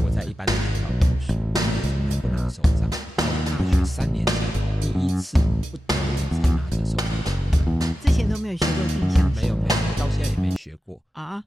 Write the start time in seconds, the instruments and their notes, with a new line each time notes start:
Already playing: fretless electric bass A1
0.21 closed hi-hat
0.47 fretless electric bass G#1, snare, closed hi-hat
0.74 closed hi-hat
0.89 fretless electric bass B1
1.01 kick, closed hi-hat
1.29 fretless electric bass A1, closed hi-hat
1.55 snare, closed hi-hat
1.83 fretless electric bass C#2, closed hi-hat
2.10 closed hi-hat
2.24 fretless electric bass B1
2.37 closed hi-hat
2.64 fretless electric bass A1, kick, closed hi-hat
2.92 snare, closed hi-hat
3.18 fretless electric bass D#2, snare, closed hi-hat
3.46 snare, closed hi-hat
3.60 fretless electric bass F#2
3.73 kick, closed hi-hat
4.00 fretless electric bass A1, closed hi-hat
4.27 snare, closed hi-hat
4.54 fretless electric bass G#1, closed hi-hat
4.81 closed hi-hat
4.95 fretless electric bass F#2
5.08 closed hi-hat
5.35 fretless electric bass A1, kick, closed hi-hat
5.63 closed hi-hat
5.89 fretless electric bass C#2, snare, closed hi-hat
6.17 closed hi-hat
6.31 fretless electric bass E2
6.44 kick, closed hi-hat
6.71 fretless electric bass A1, closed hi-hat
6.98 snare, closed hi-hat
7.25 fretless electric bass F#1, snare, closed hi-hat
7.53 kick, closed hi-hat
7.67 fretless electric bass E2
7.80 snare, closed hi-hat
8.07 fretless electric bass A1, kick, closed hi-hat
8.34 closed hi-hat
8.61 fretless electric bass D#2, snare, closed hi-hat
8.88 closed hi-hat
9.02 fretless electric bass F#2
9.15 kick, closed hi-hat
9.43 fretless electric bass A1, closed hi-hat
9.70 snare, closed hi-hat
9.97 fretless electric bass G#1, closed hi-hat
10.24 closed hi-hat
10.37 fretless electric bass F#2
10.50 closed hi-hat